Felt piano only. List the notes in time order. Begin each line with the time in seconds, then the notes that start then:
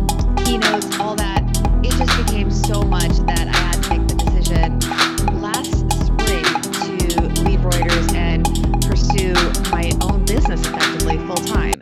Already playing: E2 E3 G3 B3 E4
0.09 E4
0.28 B3
0.46 E3
0.64 E3
0.82 G3
1.00 E3
1.18 E2
1.36 E3
1.54 E4
1.73 B3
1.91 E3
2.09 E3
2.27 G3
2.45 E3
2.64 E2
2.82 G3
3.00 E4
3.18 B3
3.36 E3
3.54 E3
3.73 G3
3.91 E3
4.09 E2
4.27 E3
4.46 E4
4.64 B3
4.82 E3
5.00 E3
5.18 G3
5.36 E3
5.55 E2
5.73 G3
5.91 E4
6.09 B3
6.28 E3
6.46 E3
6.64 G3
6.82 E3
7.00 E2
7.18 E3
7.36 E4
7.54 B3
7.73 E3
7.91 E3
8.09 G3
8.27 E3
8.46 E2
8.64 G3
8.82 E4
9.00 B3
9.18 E3
9.37 E3
9.55 G3
9.73 E3
9.91 E2
10.09 E3
10.27 E4
10.46 B3
10.64 E3
10.82 E3
11.00 G3
11.18 E3
11.37 E2
11.55 G3